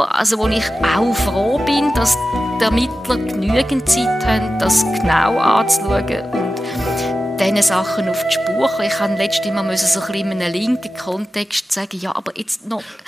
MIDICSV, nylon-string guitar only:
0, 0, Header, 1, 2, 480
1, 0, Start_track
1, 0, Key_signature, 1, "minor"
1, 0, Tempo, 761421
1, 272, Time_signature, 2, 2, 24, 8
1, 2673, Tempo, 819672
1, 3633, Tempo, 910470
1, 4113, Tempo, 950872
1, 7280, End_track
2, 0, Start_track
2, 0, Title_t, "Nylon-string guitar"
2, 0, Program_c, 0, 24
2, 267, Note_on_c, 0, 40, 61
2, 500, Note_on_c, 0, 55, 44
2, 505, Note_on_c, 0, 59, 42
2, 507, Note_on_c, 0, 64, 50
2, 734, Note_off_c, 0, 40, 0
2, 747, Note_on_c, 0, 47, 58
2, 888, Note_off_c, 0, 55, 0
2, 891, Note_off_c, 0, 59, 0
2, 892, Note_off_c, 0, 64, 0
2, 983, Note_on_c, 0, 55, 45
2, 988, Note_on_c, 0, 59, 42
2, 992, Note_on_c, 0, 64, 49
2, 1178, Note_off_c, 0, 55, 0
2, 1180, Note_off_c, 0, 59, 0
2, 1183, Note_off_c, 0, 64, 0
2, 1214, Note_off_c, 0, 47, 0
2, 1223, Note_on_c, 0, 47, 58
2, 1465, Note_on_c, 0, 54, 43
2, 1467, Note_on_c, 0, 59, 42
2, 1472, Note_on_c, 0, 63, 49
2, 1691, Note_off_c, 0, 47, 0
2, 1706, Note_on_c, 0, 42, 64
2, 1851, Note_off_c, 0, 54, 0
2, 1851, Note_off_c, 0, 59, 0
2, 1855, Note_off_c, 0, 63, 0
2, 1949, Note_on_c, 0, 54, 48
2, 1955, Note_on_c, 0, 59, 39
2, 1958, Note_on_c, 0, 63, 50
2, 2141, Note_off_c, 0, 54, 0
2, 2145, Note_off_c, 0, 59, 0
2, 2146, Note_off_c, 0, 63, 0
2, 2173, Note_off_c, 0, 42, 0
2, 2195, Note_on_c, 0, 50, 58
2, 2437, Note_on_c, 0, 57, 44
2, 2441, Note_on_c, 0, 66, 53
2, 2442, Note_on_c, 0, 62, 41
2, 2663, Note_off_c, 0, 50, 0
2, 2682, Note_on_c, 0, 45, 62
2, 2818, Note_off_c, 0, 57, 0
2, 2819, Note_off_c, 0, 62, 0
2, 2819, Note_off_c, 0, 66, 0
2, 2909, Note_on_c, 0, 57, 43
2, 2913, Note_on_c, 0, 62, 43
2, 2915, Note_on_c, 0, 66, 50
2, 3096, Note_off_c, 0, 57, 0
2, 3097, Note_off_c, 0, 62, 0
2, 3100, Note_off_c, 0, 66, 0
2, 3130, Note_off_c, 0, 45, 0
2, 3146, Note_on_c, 0, 52, 56
2, 3382, Note_on_c, 0, 59, 45
2, 3386, Note_on_c, 0, 67, 47
2, 3388, Note_on_c, 0, 64, 39
2, 3622, Note_off_c, 0, 52, 0
2, 3638, Note_on_c, 0, 47, 59
2, 3777, Note_off_c, 0, 59, 0
2, 3777, Note_off_c, 0, 67, 0
2, 3779, Note_off_c, 0, 64, 0
2, 3869, Note_on_c, 0, 59, 42
2, 3874, Note_on_c, 0, 64, 42
2, 3876, Note_on_c, 0, 67, 48
2, 4066, Note_off_c, 0, 59, 0
2, 4067, Note_off_c, 0, 64, 0
2, 4069, Note_off_c, 0, 67, 0
2, 4070, Note_on_c, 0, 40, 49
2, 4082, Note_off_c, 0, 47, 0
2, 4089, Note_on_c, 0, 47, 45
2, 4107, Note_on_c, 0, 52, 45
2, 4127, Note_on_c, 0, 59, 43
2, 4147, Note_on_c, 0, 67, 46
2, 4165, Note_on_c, 0, 71, 51
2, 6268, Note_off_c, 0, 40, 0
2, 6286, Note_off_c, 0, 47, 0
2, 6304, Note_off_c, 0, 52, 0
2, 6323, Note_off_c, 0, 59, 0
2, 6343, Note_off_c, 0, 67, 0
2, 6361, Note_off_c, 0, 71, 0
2, 7280, End_track
0, 0, End_of_file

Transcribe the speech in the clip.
Also wo ich auch froh bin, dass die Ermittler genügend Zeit haben, das genau anzuschauen und diesen Sachen auf die Spur kommen. Ich habe letztes Mal so ein in einem linken Kontext sagen, ja, aber jetzt noch,